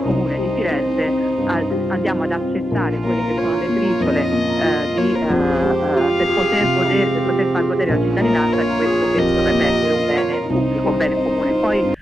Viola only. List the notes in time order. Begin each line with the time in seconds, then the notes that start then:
0.05 D#4
0.71 C4
1.02 D#4
1.71 F4
2.69 F4
5.31 G4
7.91 F4
10.50 D#4